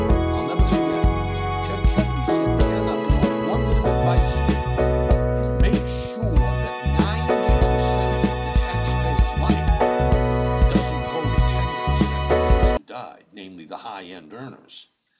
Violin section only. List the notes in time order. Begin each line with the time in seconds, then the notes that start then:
0.10 G#4 F#5 C#6
2.61 G#4 E5 B5
3.86 F#4 D#5 A5
6.36 F#4 D#5 A5
10.12 F#4 D#5 B5